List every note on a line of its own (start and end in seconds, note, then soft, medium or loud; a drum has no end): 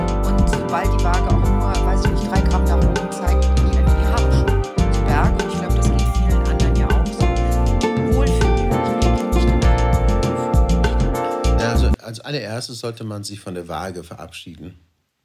0.00 0.40 G1 medium
0.00 1.40 G3 medium
0.00 1.40 B3 medium
0.00 1.41 D4 medium
0.00 1.41 F4 medium
0.00 7.16 G4 medium
0.00 1.42 A4 loud
0.00 2.33 F5 medium
0.00 2.33 B5 medium
0.00 2.33 D6 loud
0.08 open hi-hat soft
0.24 cabasa medium
0.38 0.51 D1 loud
0.38 kick loud
0.38 open hi-hat soft
0.38 high conga medium
0.38 low conga medium
0.38 cabasa soft
0.53 cross-stick medium
0.53 open hi-hat medium
0.53 low conga medium
0.53 cabasa soft
0.69 open hi-hat soft
0.69 cabasa soft
0.84 1.26 G1 medium
0.84 cabasa medium
0.99 open hi-hat soft
0.99 cabasa soft
1.14 open hi-hat medium
1.14 cabasa soft
1.30 1.71 G1 medium
1.30 open hi-hat soft
1.30 low conga medium
1.42 2.31 G3 medium
1.42 2.31 B3 medium
1.42 2.31 D4 medium
1.42 2.32 F4 medium
1.42 2.32 A4 medium
1.42 kick medium
1.42 cabasa medium
1.61 cabasa soft
1.75 2.00 G1 loud
1.75 open hi-hat medium
1.75 cabasa soft
2.05 2.18 G1 medium
2.05 kick medium
2.05 cross-stick medium
2.05 low conga medium
2.05 cabasa medium
2.21 open hi-hat soft
2.21 high conga medium
2.21 cabasa soft
2.33 2.83 C2 medium
2.33 3.82 G3 medium
2.33 3.83 C4 medium
2.33 3.83 D4 medium
2.33 3.84 D#4 medium
2.33 3.84 A#4 medium
2.33 4.45 C5 medium
2.33 7.16 G5 medium
2.33 4.45 D#6 medium
2.33 kick loud
2.33 open hi-hat medium
2.33 low conga medium
2.33 cabasa soft
2.51 open hi-hat soft
2.66 cabasa medium
2.82 2.94 G1 loud
2.82 kick loud
2.82 open hi-hat soft
2.82 low conga medium
2.82 cabasa soft
2.96 cross-stick medium
2.96 open hi-hat medium
2.96 cabasa soft
3.12 open hi-hat soft
3.12 cabasa soft
3.26 3.68 C2 medium
3.26 cabasa medium
3.42 open hi-hat soft
3.42 cabasa soft
3.57 open hi-hat medium
3.57 low conga medium
3.57 cabasa soft
3.72 4.13 C2 medium
3.72 open hi-hat soft
3.86 4.45 G3 medium
3.86 4.46 C4 medium
3.86 4.46 D4 medium
3.86 4.46 D#4 medium
3.86 4.46 A#4 medium
3.86 kick loud
3.86 cabasa medium
4.03 high conga medium
4.03 cabasa soft
4.17 4.43 C2 loud
4.17 open hi-hat medium
4.17 cabasa soft
4.33 low conga medium
4.47 4.61 G1 medium
4.47 7.18 F5 medium
4.47 7.17 D6 medium
4.47 cross-stick medium
4.47 cabasa medium
4.64 open hi-hat soft
4.64 cabasa soft
4.77 5.25 G1 loud
4.77 5.97 G3 medium
4.77 5.97 A#3 medium
4.77 5.98 D4 medium
4.77 5.98 F4 medium
4.77 5.99 A4 loud
4.77 kick loud
4.77 open hi-hat medium
4.77 low conga medium
4.77 cabasa soft
4.94 open hi-hat soft
4.94 cabasa soft
5.08 low conga medium
5.08 cabasa medium
5.24 5.36 D1 loud
5.24 kick loud
5.24 open hi-hat soft
5.24 high conga medium
5.24 low conga medium
5.24 cabasa soft
5.39 cross-stick medium
5.39 open hi-hat medium
5.39 cabasa soft
5.54 open hi-hat soft
5.54 low conga medium
5.54 cabasa soft
5.69 6.11 A#1 medium
5.69 cabasa medium
5.84 open hi-hat soft
5.84 high conga medium
5.84 low conga medium
5.84 cabasa soft
5.99 open hi-hat medium
5.99 cabasa soft
6.15 6.56 A#1 medium
6.15 open hi-hat soft
6.15 cabasa soft
6.28 7.16 G3 medium
6.28 7.16 C4 medium
6.28 7.17 D4 medium
6.28 7.18 F4 medium
6.28 7.18 A#4 medium
6.28 kick medium
6.28 cabasa medium
6.45 open hi-hat soft
6.45 cabasa soft
6.60 6.85 A#1 medium
6.60 open hi-hat medium
6.60 low conga medium
6.60 cabasa soft
6.75 open hi-hat soft
6.75 high conga medium
6.75 cabasa soft
6.90 7.03 A#1 loud
6.90 kick medium
6.90 cross-stick medium
6.90 cabasa medium
7.05 open hi-hat soft
7.05 high conga medium
7.05 cabasa soft
7.18 7.68 A#1 loud
7.18 8.67 A#3 medium
7.18 11.71 A#3 medium
7.18 8.68 C4 medium
7.18 8.68 D4 medium
7.18 8.69 F4 medium
7.18 11.71 F5 medium
7.18 11.71 A5 medium
7.18 11.71 D6 medium
7.18 kick loud
7.18 open hi-hat medium
7.18 low conga medium
7.18 cabasa soft
7.22 7.83 F4 loud
7.22 8.69 A4 medium
7.36 open hi-hat soft
7.52 cabasa medium
7.66 7.78 F1 loud
7.66 open hi-hat soft
7.66 cabasa soft
7.81 8.44 A4 loud
7.81 open hi-hat medium
7.81 cabasa soft
7.97 low conga medium
8.11 8.59 A#1 medium
8.11 kick medium
8.11 cabasa medium
8.27 open hi-hat soft
8.27 low conga medium
8.27 cabasa soft
8.41 9.05 G4 loud
8.41 kick loud
8.41 cross-stick medium
8.41 open hi-hat medium
8.41 cabasa soft
8.57 8.69 F1 loud
8.57 open hi-hat soft
8.70 9.58 A#3 medium
8.70 9.59 C4 medium
8.70 9.59 D4 medium
8.70 9.60 F4 medium
8.70 low conga medium
8.70 cabasa medium
8.74 9.60 A4 loud
8.88 high conga medium
8.88 cabasa soft
9.02 9.15 A#1 medium
9.02 9.13 F4 medium
9.02 open hi-hat medium
9.02 cabasa soft
9.18 open hi-hat soft
9.32 9.58 A#1 medium
9.32 9.91 F4 medium
9.32 cabasa medium
9.48 low conga medium
9.48 cabasa soft
9.61 10.10 A#1 loud
9.61 11.10 A#3 loud
9.61 11.10 C4 medium
9.61 11.11 D4 medium
9.61 11.11 F4 medium
9.61 11.12 A4 loud
9.61 kick loud
9.61 open hi-hat medium
9.61 cabasa soft
9.78 open hi-hat soft
9.93 kick loud
9.93 cabasa medium
10.08 10.21 F1 loud
10.08 open hi-hat soft
10.08 high conga medium
10.08 cabasa soft
10.23 open hi-hat medium
10.23 low conga medium
10.23 cabasa soft
10.54 11.01 A#1 medium
10.54 kick loud
10.54 cabasa medium
10.69 open hi-hat soft
10.69 low conga medium
10.69 cabasa soft
10.84 kick medium
10.84 cross-stick medium
10.84 open hi-hat medium
10.84 cabasa soft
10.99 11.12 F1 loud
10.99 open hi-hat soft
10.99 low conga medium
11.13 11.72 A#3 medium
11.13 11.73 C4 medium
11.13 11.73 D4 medium
11.13 11.73 F4 medium
11.13 11.73 A4 medium
11.13 cabasa medium
11.31 cabasa soft
11.44 11.58 A#1 medium
11.44 open hi-hat medium
11.44 cabasa soft
11.60 open hi-hat soft
11.74 11.94 C2 medium
11.74 11.94 C5 medium
11.74 11.94 A#5 medium
11.74 11.94 D6 medium
11.74 low conga medium
11.74 cabasa medium
11.91 high conga medium